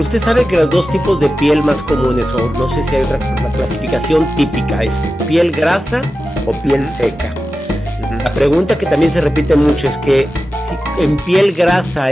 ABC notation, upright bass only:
X:1
M:4/4
L:1/8
Q:1/4=180
K:Cphr
V:1 name="Upright bass" clef=bass
D,,3 D,,3 G,,,2- | G,,,3 _G,,,3 F,,,2- | F,,,3 C,,3 B,,,2- | B,,,3 C,,3 F,,2- |
[K:Fm] F,,3 C,,3 B,,,2- | B,,,3 E,,3 A,,,2- | A,,,3 E,,3 C,,2- | C,,3 =B,,,3 _B,,,2- |
B,,,3 B,,3 C,,2 |]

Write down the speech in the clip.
usted sabe que los dos tipos de piel más comunes, o no sé si hay otra, la clasificación típica es piel grasa o piel seca. La pregunta que también se repite mucho es que si en piel grasa